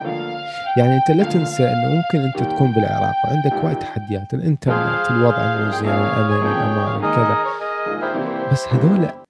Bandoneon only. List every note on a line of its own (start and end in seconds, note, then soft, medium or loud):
4.70 5.27 G#4 medium
4.70 5.27 C5 medium
4.70 5.23 F5 loud
5.28 5.81 G#4 medium
5.28 5.81 C5 medium
5.28 5.68 F5 medium
5.72 5.78 G5 medium
5.86 6.96 G#4 medium
5.86 6.42 C#5 medium
5.86 6.26 F5 medium
6.31 6.36 G#5 loud
6.44 6.96 C#5 medium
6.44 6.84 G5 loud
6.87 6.93 F5 medium
7.02 7.58 G#4 medium
7.02 7.58 A#4 medium
7.02 7.42 D#5 loud
7.45 7.51 C#5 medium
7.59 8.11 G#4 medium
7.59 8.12 A#4 medium
7.59 7.99 D#5 medium
8.01 9.11 E4 medium
8.01 9.11 G4 medium
8.01 8.97 C5 medium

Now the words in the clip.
يعني أنت لا تنسى إنه ممكن أنت تكون بالعراق وعندك وايد تحديات الإنترنت الوضع المو زين الامن الأمان الكذا بس هذول